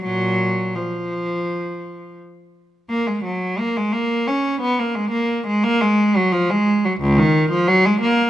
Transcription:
\new Staff \with { instrumentName = "Cello" } { \clef bass \time 4/4 \key bes \phrygian \tempo 4 = 87 <bes, ges>4 f2 r4 | bes16 aes16 ges8 bes16 aes16 bes8 des'8 ces'16 bes16 aes16 bes8 aes16 | bes16 aes8 ges16 f16 aes8 ges16 des,16 ees8 f16 ges16 aes16 bes8 | }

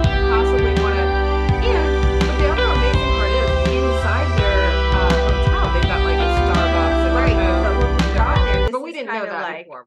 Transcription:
<<
  \new Staff \with { instrumentName = "String machine" } { \time 4/4 \key g \mixolydian \tempo 4 = 83 << { <d'' d'''>1 | <e'' g''>1 | <d'' d'''>1 | } \\ { <g' b''>1~ | <g' b''>1~ | <g' b''>1 | } >> }
  \new Staff \with { instrumentName = "Electric slide guitar" } { \time 4/4 \key g \mixolydian g'2.~ g'8 b'8 | c''4. r8 b'2 | g'8 f'8 e'4. r4 b'8 | }
  \new Staff \with { instrumentName = "Clean electric guitar" } { \time 4/4 \key g \mixolydian b16 d'16 g'16 b16 g'16 d'16 g'16 d'16 b16 d'16 g'16 b16 g'16 d'16 g'16 d'16 | e16 e'16 g'8 g'16 e'16 g'16 e'16 e16 e'16 g'16 b16 g'16 e'16 g'16 e'16 | b16 d'16 g'16 b16 g'16 d'16 g'16 d'16 b16 d'16 g'16 b16 g'16 d'16 g'16 d'16 | }
  \new Staff \with { instrumentName = "Analog synth bass" } { \clef bass \time 4/4 \key g \mixolydian c,8. d,8. c,8 c,4. b,,8 | c,8. d,8. e,8 c,4. b,,8 | c,8. d,8. c,8 c,4. b,,8 | }
  \new DrumStaff \with { instrumentName = "Drums" } \drummode { \time 4/4 <bd tomfh>8. tomfh16 sn4 <bd tomfh>8. tomfh16 sn16 tomfh8 tomfh16 | <bd tomfh>8. tomfh16 sn4 <bd tomfh>8. tomfh16 sn16 tomfh16 bd16 tomfh16 | <bd tomfh>8. tomfh16 sn4 <bd tomfh>8. tomfh16 sn16 tomfh16 bd16 tomfh16 | }
>>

